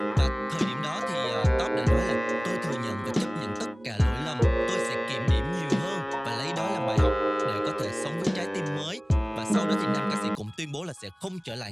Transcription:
Already playing: baritone saxophone G#2, reed electric piano G#3 D#4 G4 A#4 C5
0.17 baritone saxophone C3, kick, closed hi-hat
0.59 snare, closed hi-hat
1.01 reed electric piano C5 F5, closed hi-hat
1.24 reed electric piano A#4 D#5
1.44 baritone saxophone B2, reed electric piano G4 C5, kick, closed hi-hat
1.67 reed electric piano D#4 G#4
1.84 baritone saxophone A#2, reed electric piano A#3 F4 G#4, kick, closed hi-hat
1.90 reed electric piano C5 C#5
2.29 closed hi-hat
2.72 baritone saxophone C3, closed hi-hat
3.14 baritone saxophone G#2, snare, closed hi-hat
3.55 closed hi-hat
3.99 baritone saxophone B2, kick, closed hi-hat
4.39 baritone saxophone A#2, reed electric piano F4 A#4, kick, closed hi-hat
4.43 reed electric piano G#4 C#5
4.84 closed hi-hat
5.28 baritone saxophone C#3, kick, closed hi-hat
5.70 snare, closed hi-hat
6.12 reed electric piano F5 A#5, closed hi-hat
6.56 baritone saxophone A2, reed electric piano C#5 G5, closed hi-hat
6.78 reed electric piano C5 F5
6.96 baritone saxophone G#2, reed electric piano D#4 G4 G#4, kick, closed hi-hat
7.01 reed electric piano A#4 C5
7.40 closed hi-hat
7.83 baritone saxophone A#2, closed hi-hat
8.25 baritone saxophone G2, snare, closed hi-hat
8.66 closed hi-hat
9.10 baritone saxophone A2, kick, closed hi-hat
9.50 reed electric piano G3 G#3 D#4, closed hi-hat
9.54 baritone saxophone G#2, reed electric piano A#4 D#5
9.95 closed hi-hat

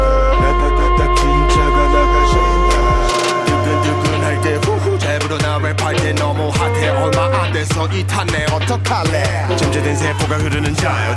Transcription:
Already playing: upright bass G#1, grand piano F3 A#3 D#4 C5, tenor saxophone C4, string section G#4 D#5 F5 C6
0.31 tenor saxophone F4, snare
0.59 upright bass D#2, brush sweep
1.49 snare, hi-hat pedal
2.07 muted upright bass stroke
2.35 upright bass C2, grand piano F3 A#3 C4 D#4, brush sweep
3.24 snare, hi-hat pedal
3.83 snare
4.12 upright bass D#2, brush sweep, snare
5.02 upright bass A#1, snare, hi-hat pedal
5.88 grand piano F3
5.92 upright bass G#1, grand piano A#3 C4, brush sweep, snare
6.00 grand piano D#4
6.60 tenor saxophone A#3
6.82 upright bass G1, snare, hi-hat pedal
6.87 tenor saxophone C4
7.44 snare
7.71 upright bass D#2, brush sweep
8.60 upright bass C#2, snare, hi-hat pedal
9.49 upright bass D2, grand piano F3 G3 C4 E4, brush sweep, snare

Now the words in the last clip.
나타타타 진짜가 나가신다 뜨끈뜨끈할 때 후후 잘 불어 나 랩할 때 너무 핫해. 얼마 안 돼서 이 탄내 어떡할래? 잠재된 세포가 흐르는 자요.